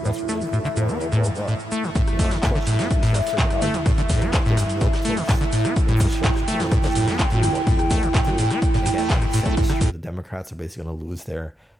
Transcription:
Already playing: analog synth pad E4 E5
0.05 acid bass A2, open hi-hat, shaker
0.17 closed hi-hat, shaker
0.28 acid bass A3, snare, closed hi-hat, shaker
0.41 acid bass D3, shaker
0.53 acid bass A2, closed hi-hat, shaker
0.65 acid bass D3, shaker
0.76 acid bass A2, closed hi-hat, shaker
0.89 acid bass C4, closed hi-hat, shaker
1.00 closed hi-hat, shaker
1.12 acid bass A2, snare, shaker
1.24 acid bass G2, closed hi-hat, shaker
1.35 shaker
1.48 acid bass A2, closed hi-hat, shaker
1.59 shaker
1.72 acid bass A3, closed hi-hat, shaker
1.84 acid bass D3, shaker
1.95 acid bass A2, analog synth pad E4 E5, kick, closed hi-hat, shaker
2.07 cross-stick, closed hi-hat, shaker
2.19 acid bass A3, kick, closed hi-hat, open hi-hat, shaker
2.30 acid bass D3, snare, closed hi-hat, shaker
2.43 acid bass A2, kick, cross-stick, snare, clap, closed hi-hat, shaker
2.55 acid bass D3, shaker
2.67 acid bass A2, closed hi-hat, open hi-hat, shaker
2.79 acid bass C4, cross-stick, snare, closed hi-hat, shaker
2.90 kick, closed hi-hat, shaker
3.02 acid bass A2, snare, open hi-hat, shaker
3.14 acid bass G2, cross-stick, closed hi-hat, open hi-hat, shaker
3.27 snare, closed hi-hat, shaker
3.38 acid bass A2, kick, snare, clap, closed hi-hat, shaker
3.50 cross-stick, closed hi-hat, shaker
3.61 acid bass A3, closed hi-hat, open hi-hat, mid tom, shaker
3.74 acid bass D3, closed hi-hat, shaker
3.86 acid bass A2, kick, cross-stick, closed hi-hat, open hi-hat, shaker
3.98 acid bass D3, closed hi-hat, shaker
4.09 acid bass A2, kick, snare, closed hi-hat, open hi-hat, shaker
4.22 acid bass C4, cross-stick, closed hi-hat, shaker
4.33 kick, snare, clap, closed hi-hat, shaker
4.46 acid bass A2, shaker
4.57 acid bass G2, cross-stick, closed hi-hat, open hi-hat, shaker
4.70 closed hi-hat, shaker
4.81 acid bass A2, kick, closed hi-hat, shaker
4.93 cross-stick, snare, closed hi-hat, shaker
5.05 acid bass A3, closed hi-hat, open hi-hat, shaker
5.17 acid bass D3, open hi-hat, shaker
5.29 acid bass A2, kick, cross-stick, snare, clap, closed hi-hat, shaker
5.41 acid bass D3, closed hi-hat, shaker
5.52 acid bass A2, closed hi-hat, open hi-hat, shaker
5.65 acid bass C4, cross-stick, closed hi-hat, shaker
5.76 analog synth pad G5, kick, closed hi-hat, shaker
5.88 acid bass A2, closed hi-hat, shaker
6.00 acid bass G2, kick, cross-stick, closed hi-hat, open hi-hat, shaker
6.12 snare, closed hi-hat, shaker
6.23 acid bass A2, kick, snare, clap, closed hi-hat, shaker
6.36 cross-stick, shaker
6.47 acid bass A3, closed hi-hat, open hi-hat, shaker
6.59 acid bass D3, snare, closed hi-hat, shaker
6.71 acid bass A2, kick, cross-stick, closed hi-hat, shaker
6.83 acid bass D3, snare, open hi-hat, shaker
6.95 acid bass A2, closed hi-hat, open hi-hat, shaker
7.08 acid bass C4, cross-stick, snare, closed hi-hat, shaker
7.19 kick, snare, clap, closed hi-hat, shaker
7.31 acid bass A2, closed hi-hat, shaker
7.43 acid bass G2, cross-stick, closed hi-hat, open hi-hat, mid tom, shaker
7.55 closed hi-hat, shaker
7.67 acid bass A2, kick, closed hi-hat, open hi-hat, shaker
7.79 cross-stick, closed hi-hat, shaker
7.90 acid bass A3, kick, snare, closed hi-hat, open hi-hat, shaker
8.03 acid bass D3, closed hi-hat, shaker
8.14 acid bass A2, kick, cross-stick, snare, clap, closed hi-hat, shaker
8.26 acid bass D3, shaker
8.38 acid bass A2, closed hi-hat, open hi-hat, shaker
8.50 acid bass C4, cross-stick, closed hi-hat, shaker
8.62 kick, closed hi-hat, shaker
8.74 acid bass A2, snare, closed hi-hat, shaker
8.86 acid bass A2, cross-stick, closed hi-hat, open hi-hat, shaker
8.98 acid bass A3, open hi-hat, shaker
9.09 acid bass A2, kick, snare, clap, closed hi-hat, shaker
9.21 acid bass G2, cross-stick, closed hi-hat, shaker
9.33 acid bass A2, closed hi-hat, open hi-hat, shaker
9.45 acid bass A3, kick, closed hi-hat, shaker
9.57 acid bass A2, analog synth pad E5, kick, closed hi-hat, shaker
9.69 acid bass D3, cross-stick, closed hi-hat, shaker
9.81 acid bass A2, kick, closed hi-hat, open hi-hat, shaker

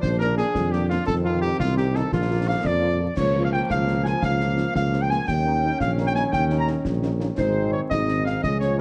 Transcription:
Already playing: trombone section F3 D4
0.01 tuba A#1, woodwind section C5, cornet C5, concert bass drum, snare
0.19 french horn section F3 A#3 D4, woodwind section A#4, cornet A#4, snare
0.37 french horn section F3 A#3 D4, woodwind section G#4, cornet G#4, snare
0.55 tuba F2, concert bass drum, snare
0.71 french horn section F3 A#3 D4, cornet G4, woodwind section G4, snare
0.89 french horn section F3 A#3 D4, cornet F4, woodwind section F4, snare
1.06 tuba F2, trombone section D#3 C4, cornet A4, woodwind section A4, concert bass drum, snare
1.24 french horn section F3 C4 D#4, cornet F4, woodwind section F4
1.41 french horn section F3 C4 D#4, cornet G4, woodwind section G4
1.60 tuba C2, cornet F4, woodwind section F4, concert bass drum, snare
1.76 french horn section F3 C4 D#4, cornet G4, woodwind section G4, snare
1.94 french horn section F3 C4 D#4, cornet A4, woodwind section A4, snare
2.11 tuba A#1, trombone section F3 A#3, woodwind section F4, cornet F4, concert bass drum, snare
2.29 french horn section F3 A#3 F4
2.46 french horn section F3 A#3 F4, woodwind section F5, cornet F5
2.64 tuba F2, woodwind section D5, cornet D5, concert bass drum, snare
2.81 french horn section F3 A#3 F4
2.98 french horn section F3 A#3 F4
3.16 tuba C#2, trombone section F3 A#3, woodwind section C#5, cornet C#5, concert bass drum, snare, crash
3.35 french horn section F3 A#3 F4
3.43 woodwind section F5, cornet F5
3.52 french horn section F3 A#3 F4, cornet G5, woodwind section G5
3.70 tuba C#2, cornet F5, woodwind section F5, concert bass drum, snare
3.87 french horn section F3 A#3 F4, snare
4.04 french horn section F3 A#3 F4, woodwind section G#5, cornet G#5, snare
4.21 tuba C#2, woodwind section F5, cornet F5, concert bass drum, snare
4.40 french horn section F3 A#3 F4, snare
4.57 french horn section F3 A#3 F4, snare
4.75 tuba C#2, woodwind section F5, cornet F5, concert bass drum, snare
4.93 french horn section F3 A#3 F4, snare
5.02 woodwind section G5, cornet G5
5.10 french horn section F3 A#3 F4, woodwind section G#5, cornet G#5, snare
5.28 tuba D#2, trombone section D#3 C#4, cornet G5, woodwind section G5, concert bass drum, snare
5.45 french horn section A#3 C#4 D#4
5.64 french horn section A#3 C#4 D#4
5.80 tuba A#1, cornet F5, woodwind section F5, concert bass drum, snare
5.98 french horn section A#3 C#4 D#4, snare
6.07 cornet G5, woodwind section G5
6.15 french horn section A#3 C#4 D#4, woodwind section G#5, cornet G#5, snare
6.32 tuba D#2, woodwind section G5, cornet G5, concert bass drum, snare
6.50 french horn section A#3 C#4 D#4, snare
6.58 woodwind section A#5, cornet A#5
6.67 french horn section A#3 C#4 D#4, snare
6.85 tuba A#1, concert bass drum, snare
7.03 french horn section A#3 C#4 D#4, snare
7.20 french horn section A#3 C#4 D#4, snare
7.37 tuba G#1, trombone section D#3 C4, french horn section G#3 C4 D#4, woodwind section C5, cornet C5, concert bass drum, snare, crash
7.72 woodwind section C#5, cornet C#5
7.90 tuba G#1, french horn section G#3 C4 D#4, cornet D#5, woodwind section D#5, concert bass drum, snare
8.08 snare
8.25 woodwind section F5, cornet F5, snare
8.42 tuba C#2, trombone section F3 C#4, french horn section G#3 C#4 F4, woodwind section D#5, cornet D#5, concert bass drum, snare
8.60 cornet C#5, woodwind section C#5, snare

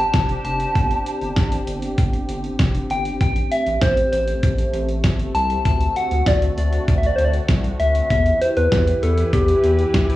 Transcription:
Already playing: analog synth pad C4 D4 G4
0.00 soft synth lead A5
0.14 analog synth bass F1, kick, snare, closed hi-hat
0.30 closed hi-hat
0.45 analog synth bass F1, soft synth lead A5, closed hi-hat
0.60 closed hi-hat
0.76 analog synth bass G1, kick, closed hi-hat
0.91 closed hi-hat
1.06 closed hi-hat
1.21 analog synth bass G1, closed hi-hat
1.36 analog synth bass G1, kick, snare, closed hi-hat
1.52 closed hi-hat
1.68 analog synth bass G1, closed hi-hat
1.82 closed hi-hat
1.98 analog synth bass G1, kick, closed hi-hat
2.13 closed hi-hat
2.29 analog synth bass G1, closed hi-hat
2.44 closed hi-hat
2.59 analog synth bass F1, kick, snare, closed hi-hat
2.75 closed hi-hat
2.90 analog synth bass G1, soft synth lead G5, closed hi-hat
3.05 closed hi-hat
3.20 analog synth bass A1, analog synth pad A3, soft synth lead G5, kick, closed hi-hat
3.36 closed hi-hat
3.51 soft synth lead E5, closed hi-hat
3.66 analog synth bass A1, closed hi-hat
3.81 analog synth bass A1, soft synth lead C5, kick, snare, closed hi-hat
3.97 closed hi-hat
4.12 analog synth bass A1, soft synth lead C5, closed hi-hat
4.27 closed hi-hat
4.43 analog synth bass A1, kick, closed hi-hat
4.58 closed hi-hat
4.73 analog synth bass A1, closed hi-hat
4.89 closed hi-hat
5.04 analog synth bass G1, kick, snare, closed hi-hat
5.20 closed hi-hat
5.35 analog synth bass C2, soft synth lead A5, closed hi-hat
5.50 closed hi-hat
5.65 analog synth bass D2, analog synth pad D3 F#4, soft synth lead A5, kick, closed hi-hat
5.81 closed hi-hat
5.96 soft synth lead F#5, closed hi-hat
6.11 analog synth bass D2, closed hi-hat
6.26 analog synth bass D2, soft synth lead D5, kick, snare, closed hi-hat
6.42 closed hi-hat
6.57 analog synth bass D2, soft synth lead D5, closed hi-hat
6.72 closed hi-hat
6.88 analog synth bass D2, kick, closed hi-hat
6.98 soft synth lead E5
7.03 soft synth lead D5, closed hi-hat
7.16 analog synth bass D2, soft synth lead C5, closed hi-hat
7.25 soft synth lead D5
7.34 closed hi-hat
7.49 analog synth bass C2, kick, snare, closed hi-hat
7.65 closed hi-hat
7.80 analog synth bass D2, soft synth lead E5, closed hi-hat
7.95 closed hi-hat
8.10 analog synth bass E2, analog synth pad E3 E4 G4 B4, soft synth lead E5, kick, closed hi-hat
8.26 closed hi-hat
8.41 soft synth lead C5, closed hi-hat
8.56 analog synth bass E2, soft synth lead B4, closed hi-hat
8.71 analog synth bass E2, kick, snare, closed hi-hat
8.87 closed hi-hat
9.02 analog synth bass E2, soft synth lead A4, closed hi-hat
9.17 closed hi-hat
9.33 analog synth bass E2, soft synth lead G4, kick, closed hi-hat
9.48 closed hi-hat
9.64 analog synth bass E2, closed hi-hat
9.79 closed hi-hat
9.94 analog synth bass D2, kick, snare, closed hi-hat
10.10 closed hi-hat

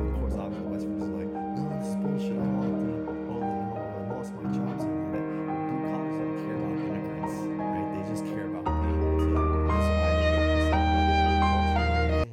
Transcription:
Already playing: upright piano C2 C3 D#4 G#4 A#4 G#5, sub bass C2, cello D#3, ambient pad G#3 D#4 A#4
0.13 cello C3, marimba C5
0.31 upright piano D#2, ambient pad G3 D#4 A#4, cello G3
0.66 upright piano D#4
1.01 upright piano A#4
1.35 upright piano G5
1.71 upright piano D#5
2.04 upright piano A#4
2.39 upright piano D#2
2.73 upright piano D#4
3.08 upright piano A#4
3.41 upright piano G5
3.76 upright piano D#5
4.10 upright piano A#4
4.44 upright piano C2, cello D#3, ambient pad G3 D#4 C5
4.80 upright piano D#4
5.13 upright piano C5
5.48 upright piano G5
5.83 upright piano D#5
6.19 upright piano C5
6.54 upright piano C2
6.90 upright piano D#4
7.23 upright piano C5 A#5
7.59 upright piano D#5 G#5
7.95 upright piano D#5
8.30 upright piano C5
8.65 upright piano D#2 A#5, sub bass D#2, cello D#3, ambient pad G3 D#4 A#4, marimba D#4
8.84 marimba G4
9.00 upright piano G4, marimba D#5
9.19 marimba D#4
9.35 upright piano D#4 D6
9.53 marimba A#4
9.69 cello G3, marimba D#4, upright piano A#4 C6, violin D#5
9.87 marimba A#4
10.02 cello F3, upright piano D#4, marimba A#4
10.21 marimba D#4
10.37 cello D#3, upright piano A#4, marimba D#5
10.56 marimba D#5
10.72 upright piano D#2 A#5, cello G3, marimba D#4, violin G5
10.91 marimba G4
11.07 upright piano G4, marimba D#5
11.26 marimba D#4
11.42 upright piano D#4 C6
11.60 marimba A#4
11.76 cello F3, marimba D#4, upright piano A#4 A#5, violin F5
11.96 marimba A#4
12.12 cello D#3, upright piano D#4, marimba A#4, violin D#5

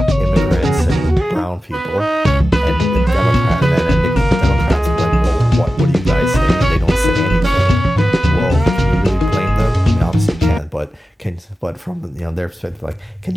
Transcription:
0.00 alto saxophone D#5
0.08 analog synth bass G#1, clean electric guitar C#3, alto saxophone C#5, kick, closed hi-hat, shekere
0.25 shekere
0.36 clean electric guitar D#3 B3 F#4 A#4, snare, closed hi-hat, high conga, claves, shekere
0.50 analog synth bass B1, alto saxophone A#4, snare, closed hi-hat, high conga, shekere
0.63 clean electric guitar C#3 B3 C#4 F#4 A#4, alto saxophone G#4, closed hi-hat, high conga, shekere
0.77 analog synth bass D#2, alto saxophone B3, claves, shekere
0.90 clean electric guitar C#3 B3 C#4 F#4 A#4, alto saxophone D#4, kick, snare, open hi-hat, high conga, low conga, shekere
1.04 analog synth bass D#2, closed hi-hat, shekere
1.09 alto saxophone F#4
1.17 kick, crash
1.21 alto saxophone G#4
1.35 alto saxophone D#4
1.72 tenor saxophone B3, trumpet B4
1.99 tenor saxophone D#4, trumpet D#5
2.25 analog synth bass C#2, clean electric guitar C#3, tenor saxophone C#4, trumpet C#5, kick, ride bell, low conga, shekere
2.40 kick, high conga
2.52 analog synth bass C#2, tenor saxophone B3, trumpet B4, kick, snare, ride bell, high conga, claves, shekere
2.67 clean electric guitar E3, ride bell
2.80 clean electric guitar G#3, snare, ride bell, shekere
2.95 analog synth bass B1, high conga, claves
3.07 tenor saxophone C#4, trumpet C#5, open hi-hat, high conga, shekere
3.22 analog synth bass A#2
3.34 clean electric guitar B2, kick, ride bell, claves, shekere
3.49 kick, snare, high conga
3.61 analog synth bass C#3, clean electric guitar E3, tenor saxophone B3, trumpet B4, snare, ride bell, high conga, shekere
3.76 analog synth bass C#2, snare, ride bell
3.88 analog synth bass G#1, clean electric guitar C#3, ride bell, high conga, claves, shekere
4.04 analog synth bass C#2, clean electric guitar B2
4.15 analog synth bass G#1, clean electric guitar C#3, tenor saxophone A#3, trumpet A#4, open hi-hat, low conga, claves, shekere
4.31 clean electric guitar F#3, kick, snare, ride bell
4.43 analog synth bass C#2, clean electric guitar C#3, kick, ride bell, low conga, shekere
4.58 kick, snare, high conga
4.70 analog synth bass C#2, tenor saxophone G#3, trumpet G#4, kick, snare, ride bell, high conga, claves, shekere
4.85 clean electric guitar E3, snare, ride bell
4.98 clean electric guitar E3, ride bell, shekere
5.12 analog synth bass B1, high conga, claves
5.24 snare, open hi-hat, high conga, shekere
5.40 analog synth bass A#2, ride bell, low conga
5.52 clean electric guitar B2, kick, ride bell, claves, shekere
5.67 kick
5.78 analog synth bass C#3, clean electric guitar E3, snare, ride bell, high conga, shekere
5.94 analog synth bass C#2, snare, ride bell
6.05 analog synth bass G#1, clean electric guitar C#3, tenor saxophone B3, trumpet B4, snare, ride bell, high conga, claves, shekere
6.22 analog synth bass C#2, clean electric guitar B2
6.33 analog synth bass G#1, clean electric guitar C#3, tenor saxophone D#4, trumpet D#5, open hi-hat, low conga, claves, shekere
6.49 clean electric guitar F#3, kick, snare, ride bell
6.61 analog synth bass G#1, clean electric guitar C#3, tenor saxophone C#4, trumpet C#5, kick, ride bell, low conga, shekere
6.76 kick
6.87 analog synth bass G#1, tenor saxophone B3, trumpet B4, kick, snare, ride bell, high conga, claves, shekere
7.03 clean electric guitar D#3, ride bell
7.15 clean electric guitar D#3, snare, ride bell, shekere
7.30 analog synth bass F#1, high conga, claves
7.42 tenor saxophone C#4, trumpet C#5, snare, open hi-hat, high conga, shekere
7.57 analog synth bass F#2, snare, low conga
7.69 clean electric guitar B2, kick, ride bell, claves, shekere
7.85 kick, high conga
7.96 analog synth bass G#2, clean electric guitar D#3, trumpet B4, snare, ride bell, high conga, shekere
8.00 tenor saxophone B3
8.11 analog synth bass G#1, snare, ride bell
8.23 analog synth bass D#2, clean electric guitar C#3, ride bell, high conga, claves, shekere
8.38 analog synth bass G#1, clean electric guitar B2
8.50 analog synth bass D#2, clean electric guitar C#3, open hi-hat, low conga, claves, shekere
8.54 tenor saxophone A#3, trumpet A#4
8.66 clean electric guitar F#3, kick, snare, ride bell
8.78 analog synth bass G#1, clean electric guitar C#3, kick, ride bell, low conga, shekere
8.93 kick, high conga
9.05 analog synth bass G#1, tenor saxophone G#3, trumpet G#4, kick, snare, ride bell, high conga, claves, shekere
9.21 clean electric guitar D#3, snare, ride bell
9.32 clean electric guitar D#3, ride bell, shekere
9.47 analog synth bass F#1, claves
9.59 open hi-hat, high conga, shekere
9.74 analog synth bass F#2, ride bell
9.86 clean electric guitar A#2, kick, ride bell, claves, shekere
10.01 kick, high conga
10.13 analog synth bass G#2, clean electric guitar D#3, ride bell, high conga, shekere
10.28 analog synth bass G#1, snare, ride bell
10.41 analog synth bass D#2, clean electric guitar D#3, tenor saxophone A#3, trumpet A#4, snare, ride bell, high conga, claves, shekere

